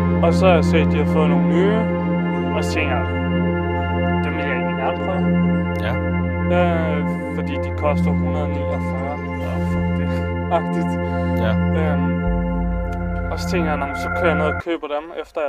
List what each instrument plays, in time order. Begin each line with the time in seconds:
Already playing: synth drone F2 F3, ambient pad D#4 F4 G#4 C5
12.24 synth drone F2 F3, ambient pad D#4, synth texture F5, concert bass drum
13.89 ambient pad F4
14.11 ambient pad G#4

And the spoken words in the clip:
Og så har jeg set, at de har fået nogle nye. Og så tænkte jeg, dem vil jeg egentlig gerne prøve. Ja. Øh, fordi de koster 149. Åh, oh, fuck det. Agtigt. Ja. Øhm, og så tænkte jeg, "Nå, men så kører jeg ned og køber dem, efter jeg